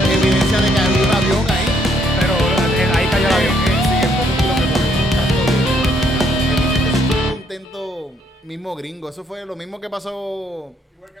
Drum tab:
CC |x-x-x-x-x-x-x---|x---------------|----------------|----------------|
HH |----------------|--o-o-o-o-o-o-o-|o-o-o-o-o-o-o-o-|o-o-o-o-o-o-o-o-|
SD |----o-------o-o-|----o-------o---|----o-------o---|----o-------o---|
BD |oooooooooooooo--|o-o-----o-o-----|o-o-----o-o-----|o-o-----o-o-----|

CC |--------------x-|----------------|
HH |o-o-o-o-o-o-----|----------------|
SD |----o-------o---|----------------|
BD |o-o-----o-o---o-|----------------|